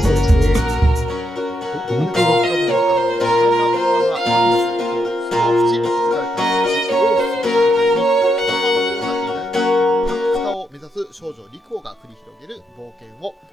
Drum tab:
SH |xxxxxx-x--------|----------------|----------------|----------------|
SD |----r-----------|----------------|----------------|----------------|
BD |--o---o---------|----------------|----------------|----------------|

SH |----------------|
SD |----------------|
BD |----------------|